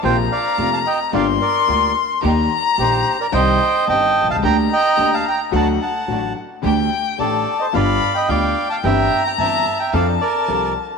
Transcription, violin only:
\new Staff \with { instrumentName = "Violin" } { \time 4/4 \key g \minor \tempo 4 = 109 bes''2 c'''2 | bes''2 g''4 a''4 | bes''2 fis''4. r8 | g''4 a''4 b''4 g''4 |
bes''2 a''2 | }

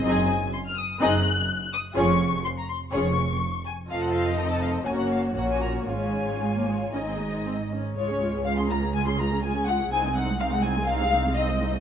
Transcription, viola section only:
\new Staff \with { instrumentName = "Viola section" } { \time 4/4 \key des \major \tempo 4 = 124 << { ees'8 r4. ees'8 r4. | f'8 r4. f'8 r4. | f'4 ees'4 des'4 des'4 | des'4 aes16 bes16 aes8 des'16 c'16 aes8 c'8 des'8 |
f'16 aes'16 f'16 aes'16 f'16 aes'16 f'16 aes'16 f'16 aes'16 f'16 aes'16 f'16 aes'16 f'16 aes'16 | ees'16 c'16 ees'16 c'16 ees'16 c'16 ees'16 c'16 ees'16 c'16 ees'16 c'16 ees'16 c'16 ees'16 c'16 | } \\ { c'8 r4. c'8 r4. | des'8 r4. des'8 r4. | c'2 bes4 bes4 | aes4 r2. |
aes16 des'16 aes16 des'16 aes16 des'16 aes16 des'16 aes16 des'16 aes16 des'16 aes16 des'16 aes16 des'16 | c'16 aes16 c'16 aes16 c'16 aes16 c'16 aes16 c'16 aes16 c'16 aes16 c'16 aes16 c'16 aes16 | } >> }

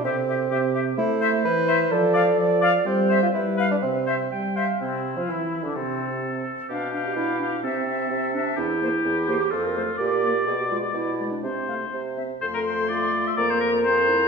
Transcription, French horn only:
\new Staff \with { instrumentName = "French horn" } { \time 2/4 \key c \major \tempo 4 = 127 c4 c4 | a4 e4 | f4 f4 | g4 g4 |
c4 g4 | c8. f16 e8. d16 | c4. r8 | d'8 d'8 d'8 d'8 |
c'8 c'8 c'8 c'8 | \key f \major r8 bes8 r8 bes8 | r8 a8 r8 bes8 | r8 gis8 r8 gis8 |
r8 a8 r8 c'8 | a'4 f'4 | bes'2 | }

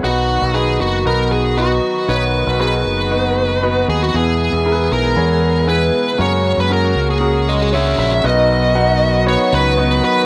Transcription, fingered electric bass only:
\new Staff \with { instrumentName = "Fingered electric bass" } { \clef bass \time 4/4 \key b \major \tempo 4 = 117 b,,8. b,,8. fis,,8 b,,4. r8 | b,,8. b,,8. fis,,2 dis,8 | e,8. e,8. b,,8 e,4. r8 | fis,8. fis,8. cis,2 ais,,8 |
b,,2~ b,,16 r16 cis,4 r8 | }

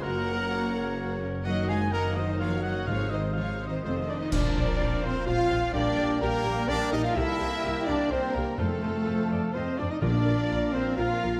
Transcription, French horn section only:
\new Staff \with { instrumentName = "French horn section" } { \time 3/4 \key ees \dorian \tempo 4 = 126 << { ges'2. | ees'4 ees'2 | ees'2 <c' f'>8 d'16 ees'16 | \key bes \major d'4. c'8 f'4 |
d'4 bes4 d'8 ees'16 f'16 | e'4. d'8 c'8 bes8 | a2 c'8 d'16 ees'16 | d'4. c'8 f'4 | } \\ { des'2 des'4 | bes4 bes2 | c2 c'8 r8 | r2. |
r2. | r2. | r2. | r2. | } >> }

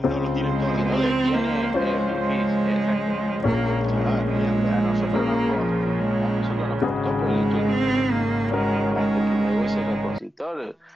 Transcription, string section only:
\new Staff \with { instrumentName = "String section" } { \clef bass \time 4/4 \key des \major \tempo 4 = 71 << { c''1 | des1~ | des1 | } \\ { <des, des f>1 | <bes, aes>1 | <aes, ees aes>1 | } >> }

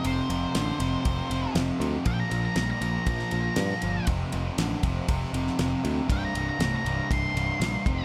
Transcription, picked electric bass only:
\new Staff \with { instrumentName = "Picked electric bass" } { \clef bass \time 4/4 \key f \major \tempo 4 = 119 f,,8 f,,8 a,,8 f,,8 f,,8 f,,8 f,,8 d,8 | bes,,8 bes,,8 bes,,8 bes,,8 bes,,8 bes,,8 g,8 g,,8 | f,,8 f,,8 a,,8 f,,8 f,,8 f,,8 f,,8 d,8 | c,,8 c,,8 c,,8 c,,8 c,,8 c,,8 bes,,8 f,,8 | }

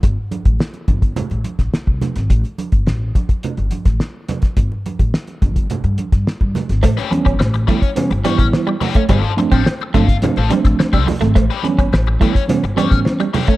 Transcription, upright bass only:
\new Staff \with { instrumentName = "Upright bass" } { \clef bass \time 4/4 \key g \lydian \tempo 4 = 106 g,,16 r8 a,,16 r8 g,,8 r16 a,,16 r16 a,,16 r16 c,16 r16 gis,,16 | a,,16 r8 g,,16 a,,8 r8. g,,16 r16 a,,16 r4 | g,,16 r8 a,,16 r8 g,,8 r16 g,16 r16 g,16 r16 g,16 r16 gis,,16 | a,,16 r8 g,,16 a,,8 r8. g,,16 r16 a,,16 r4 |
g,,16 r8 a,,16 r8 g,,8 r16 a,,16 r16 a,,16 r16 c,16 r16 gis,,16 | a,,16 r8 g,,16 a,,8 r8. g,,16 r16 a,,16 r4 | }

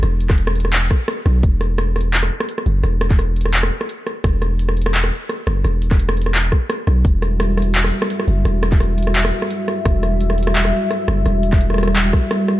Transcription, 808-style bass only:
\new Staff \with { instrumentName = "808-style bass" } { \clef bass \time 4/4 \key e \minor \tempo 4 = 171 e,,2~ e,,8 r4 b,,8 | e,,2~ e,,8 r4 fis,,8 | e,,2~ e,,8 r4. | e,,2~ e,,8 r4 fis,,8 |
e,,2~ e,,8 r4 b,,8 | e,,2~ e,,8 r4 fis,,8 | e,,2~ e,,8 r4. | e,,2~ e,,8 r4 fis,,8 |
e,,2~ e,,8 r4. | }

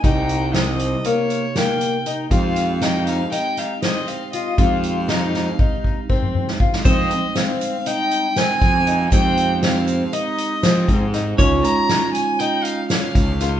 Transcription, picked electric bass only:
\new Staff \with { instrumentName = "Picked electric bass" } { \clef bass \time 9/8 \key f \minor \tempo 4. = 79 c,2 r2 r8 | f,2 r2 r8 | f,2 r2 r8 | f,8 r2. f,4 |
f,2 r4 f8 aes,4 | des,8 r2. des,4 | }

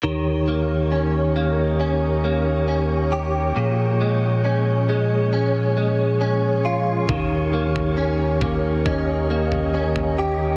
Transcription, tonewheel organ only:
<<
  \new Staff \with { instrumentName = "Tonewheel organ" } { \time 4/4 \key ees \mixolydian \tempo 4 = 68 des''1~ | des''1~ | des''2 ees''2 | }
  \new Staff \with { instrumentName = "Tonewheel organ" } { \clef bass \time 4/4 \key ees \mixolydian <ees, ees g'>1 | <bes, f aes'>1 | <ees, ees g'>1 | }
>>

